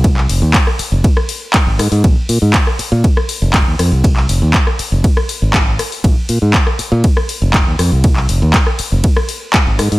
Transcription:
<<
  \new Staff \with { instrumentName = "Fingered electric bass" } { \clef bass \time 4/4 \key f \phrygian \tempo 4 = 120 c,8 f,,16 ees,16 r8. f,,16 r4 r16 aes,,16 aes,16 aes,16 | bes,,16 r16 bes,16 aes,16 r8. bes,16 r8. f,,8 ees,16 f,16 c,16~ | c,8 f,,16 ees,16 r8. f,,16 r8. aes,,8. r8 | bes,,16 r16 bes,16 aes,16 r8. bes,16 r8. f,,8 ees,16 f,16 c,16~ |
c,8 f,,16 ees,16 r8. f,,16 r4 r16 aes,,16 aes,16 aes,16 | }
  \new DrumStaff \with { instrumentName = "Drums" } \drummode { \time 4/4 <bd cymr>16 hc16 hho8 <hc bd cymr>16 ss16 hho8 <bd cymr>16 ss16 hho8 <hc bd cymr>8 <hho ss>16 hho16 | <bd cymr>8 hho8 <hc bd cymr>16 ss16 hho8 <bd cymr>16 ss16 hho8 <hc bd cymr>8 <hho ss>8 | <bd cymr>16 hc16 hho8 <hc bd cymr>16 ss16 hho8 <bd cymr>16 ss16 hho8 <hc bd cymr>8 <hho ss>16 hho16 | <bd cymr>8 hho8 <hc bd cymr>16 ss16 hho8 <bd cymr>16 ss16 hho8 <hc bd cymr>8 <hho ss>8 |
<bd cymr>16 hc16 hho8 <hc bd cymr>16 ss16 hho8 <bd cymr>16 ss16 hho8 <hc bd cymr>8 <hho ss>16 hho16 | }
>>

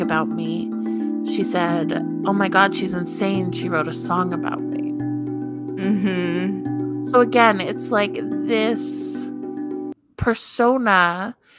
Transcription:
<<
  \new Staff \with { instrumentName = "Kalimba" } { \time 6/8 \key b \minor \tempo 4. = 72 e'8 a16 e'8 a16 e'16 d'8 e'16 b8 | d'16 e'16 b8 fis'16 e'8 fis'16 b16 fis'8 e'16 | fis'8 b16 fis'8 b16 fis'16 d'8 fis'16 d'8 | d'8 fis'16 b8 fis'16 b8 fis'16 d'16 fis'8 |
d'16 fis'8 b16 fis'16 e'8 fis'16 b8 fis'16 d'16 | d'8 fis'16 b8 fis'16 b8 fis'16 d'16 fis'8 | }
  \new Staff \with { instrumentName = "Kalimba" } { \clef bass \time 6/8 \key b \minor a2. | e2. | b,2. | b,2. |
b,2. | g2. | }
>>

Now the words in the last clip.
About Me, she said, Oh my God, she's insane. She wrote a song about me. Mm-hmm. So again, it's like this persona,